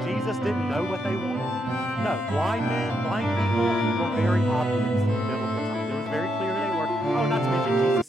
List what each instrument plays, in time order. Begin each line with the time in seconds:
Already playing: cello B2, violin C5
0.10 cello A2, viola C4
0.42 cello G2, viola B3, violin D5
0.73 cello B2, viola D4
1.05 cello A2, viola C4
1.20 viola B3
1.35 cello C3, viola C4, violin A5
1.67 cello B2, violin G5
1.97 cello A2, violin F5
2.28 cello G2, viola E4, violin E5
2.59 cello B2, viola D4, violin G5
2.90 cello A2, viola C4, violin F5
3.05 violin E5
3.20 cello G2, viola D4, violin A#4 D5
3.36 viola E4
3.51 cello A#2, viola F4
3.66 viola E4
3.81 cello A2, viola D4
3.97 viola C4
4.13 cello G#2, viola B3, violin B4 E5
4.46 cello B2
4.77 cello A2
4.93 cello G#2
5.08 cello A2, viola C4, violin A4 E5
5.58 viola D4
5.74 viola E4
5.91 viola C4
6.06 cello A2, viola C#4, violin E5 A5
6.56 viola D4
6.72 viola E4
6.88 viola F4
7.02 cello D3, viola F4, violin D5 F5
7.35 cello C3, viola A4
7.51 violin C5
7.66 cello A#2, viola G4, violin A#4
7.83 violin C5
7.97 cello A2, viola F4, violin D5